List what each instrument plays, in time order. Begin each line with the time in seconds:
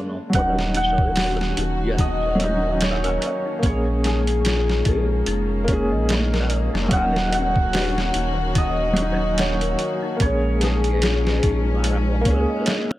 Already playing: felt piano G#3 A#3 D4
0.30 felt piano F#3, string section A#3 C#4, closed hi-hat
0.34 sub bass D#1, string section D#3 F#4, felt piano C#4, hammered dulcimer F#5, kick
0.38 felt piano D#4
0.59 snare
0.74 celesta D#4, hammered dulcimer F#5, closed hi-hat
0.98 kick
1.16 celesta F#4, snare, open hi-hat
1.41 snare
1.57 sub bass D#1, celesta D#4, closed hi-hat
1.98 celesta D#4, hammered dulcimer D#5, kick, closed hi-hat
2.35 felt piano F#3
2.40 felt piano C#4, closed hi-hat
2.44 felt piano D#4
2.63 celesta D#5
2.81 hammered dulcimer C#5, snare, closed hi-hat
3.04 celesta A#4, closed hi-hat
3.22 closed hi-hat
3.45 celesta D#4
3.59 sub bass A#1, felt piano A#3, kick
3.63 string section G#3, felt piano C#4, hammered dulcimer C#5, closed hi-hat
3.68 felt piano G#4
4.04 celesta D#4, hammered dulcimer G#4, snare, closed hi-hat
4.27 closed hi-hat
4.45 celesta F4, snare, closed hi-hat
4.69 snare
4.85 sub bass A#1, celesta D#4, kick, closed hi-hat
5.26 sub bass F1, celesta D#4, closed hi-hat
5.64 sub bass F1, felt piano A#3, kick, closed hi-hat
5.68 felt piano C#4
5.73 felt piano G#4
5.92 sub bass A#1, celesta D#5
6.09 snare, closed hi-hat
6.33 celesta A#4, snare
6.50 closed hi-hat
6.74 sub bass F1, celesta D#4, snare
6.88 sub bass D#1, felt piano F#3, string section C#4 F#4, kick, closed hi-hat
6.92 string section D#3, felt piano C#4, hammered dulcimer F#5
6.97 felt piano D#4
7.16 snare
7.33 celesta D#4, hammered dulcimer F#5, closed hi-hat
7.56 kick
7.73 celesta F#4, snare, open hi-hat
7.98 snare
8.14 sub bass D#1, celesta D#4, closed hi-hat
8.55 celesta D#4, hammered dulcimer D#5, kick, closed hi-hat
8.93 felt piano F#3, closed hi-hat
8.98 felt piano C#4
9.02 felt piano D#4
9.20 celesta D#5
9.38 hammered dulcimer C#5, snare, closed hi-hat
9.61 celesta A#4, closed hi-hat
9.79 closed hi-hat
10.03 celesta D#4
10.16 sub bass A#1, felt piano A#3, kick, closed hi-hat
10.21 string section G#3 C#4, felt piano C#4, hammered dulcimer C#5
10.25 felt piano G#4
10.61 celesta D#4, hammered dulcimer G#4, snare, closed hi-hat
10.84 closed hi-hat
11.02 celesta F4, snare, closed hi-hat
11.27 snare
11.43 sub bass A#1, celesta D#4, kick, closed hi-hat
11.84 celesta D#4, closed hi-hat
12.21 felt piano A#3, closed hi-hat
12.25 sub bass C#2, felt piano C#4, kick
12.30 felt piano G#4
12.49 celesta D#5
12.66 snare, closed hi-hat